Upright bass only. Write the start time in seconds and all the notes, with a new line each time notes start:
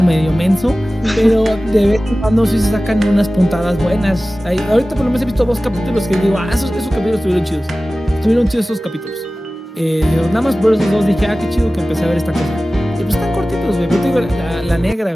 Already playing: C#2
0.29 G1
0.68 G#1
1.85 G#1
2.24 G#1
3.80 A#1
4.96 A#1
5.36 A#1
6.52 D2
6.91 D#2
8.08 D#2
10.02 D#2
11.19 D#2
11.58 D#2
12.74 G#1
13.13 A#1
14.29 A#1
14.69 A#1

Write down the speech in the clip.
medio menso, pero de vez en cuando sí se sacan unas puntadas buenas. Ahí- ahorita por lo menos he visto dos capítulos que digo, ah, esos, esos capítulos estuvieron chidos. Estuvieron chidos esos capítulos. Eh, digo, nada más por esos dos dije, ah, qué chido que empecé a ver esta cosa. Y pues están cortitos, güey. Pero te digo, la, la negra,